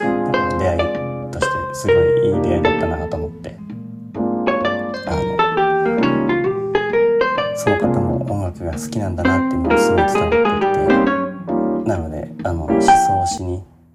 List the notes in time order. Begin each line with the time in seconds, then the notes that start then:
Already playing: G#4
0.02 A#1 G#3 C4 D4 F4
0.34 C5
0.79 D5, muted upright bass stroke
0.95 F1
1.40 C#2 C5
1.86 C2 A#4
2.32 A#3 D4 D#4 G4
2.65 A4
2.78 F2
3.70 A#2
4.14 G#2 G#3 A#3 C4 D4 F4
4.48 C#5
4.60 G2
4.65 D5
4.94 C5
5.07 F2
5.11 A#4
5.39 A4
5.52 D#2
5.57 G4
5.86 A#3
5.97 C#2 G3 A#3 C#4 D#4 F4
6.03 C#4
6.29 F4
6.44 A#1 G4
6.75 G#4
6.90 G1 A#4
7.21 C5
7.35 A#1 D5
7.67 G#4
7.81 C2 G#3 A#3 C4 D4 F4
8.27 D2
8.73 D#2
9.19 F2
9.25 C4 C5
9.64 A2 G3 G#3 C4 D#4 F4
9.70 A#3 A#4
9.98 G3 G4
10.10 A#2
10.15 G#3 G#4
10.32 A#3 A#4
10.40 muted upright bass stroke
10.45 G#3 G#4
10.57 G#2
10.61 G3 G4
10.86 G3 A#3 C4 C#4 D#4 G4
10.90 C5
11.01 G2
11.06 C#4 C#5
11.47 F2 G3 A#3 C#4 D#4 F4
11.95 D#2
12.39 C#2
12.68 G3 A#3 C#4 E4 G4
12.85 E2 G5
13.31 D#2